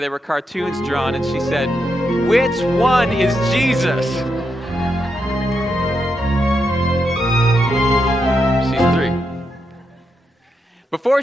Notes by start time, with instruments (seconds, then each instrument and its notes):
0.56 double bass section F1, cello section F2, viola section G#3 F4, violin section G#4 C6
0.82 viola section C4 G#4
0.97 violin section A#4
1.07 viola section G#3 F4, violin section C5 G#5
1.33 viola section C4 G#4
1.47 violin section C#5
1.57 viola section A#3 F4, violin section C5 A#5
1.83 viola section C#4 A#4, violin section C6
2.08 viola section A#3 F4, violin section A#4 C#6
2.33 viola section C#4 A#4, violin section A#5
2.58 double bass section F1, cello section F2, viola section F3 F4, violin section C5 G#5
2.83 viola section G#3 G#4
2.96 violin section C#5
3.08 double bass section A#1, cello section A#2, viola section A#3 G4, violin section D#5 G5
3.34 viola section G3 A#4, violin section C#5
3.60 double bass section C2, cello section C3, viola section E3 E4, violin section C5 E5
3.87 viola section G3 G4
4.13 viola section E3 E4
4.41 viola section G3 G4
4.66 double bass section F1, cello section F2, violin section F4 F5 G#5
5.06 violin section A#5
5.17 cello section C2, double bass section C2, viola section G#4, violin section G#4 D#5 C6
5.56 violin section C#6
5.68 double bass section F1, cello section F2, violin section A#4 C6, viola section C5
5.94 violin section F4, viola section A#4
6.18 double bass section C#2, cello section C#2, viola section C#5, violin section C#5 A#5
6.44 violin section C#6
6.62 violin section C#6
6.68 double bass section F1, cello section F2, violin section C5 C6, viola section C5
7.07 violin section C#6
7.19 double bass section A#1, cello section A#2, violin section G4 A#4 D#6, viola section A#4
7.58 violin section C#6
7.70 double bass section C2, cello section C3, viola section G#4, violin section G#4 F5 C6
8.10 violin section G#5
8.22 double bass section C2, cello section C3, violin section A#4 E5 G5, viola section E5
8.76 double bass section F1, cello section F2, viola section C4 F4, violin section G#4 C5 F5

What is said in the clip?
there were cartoons drawn and she said, Which one is Jesus? She's three. Before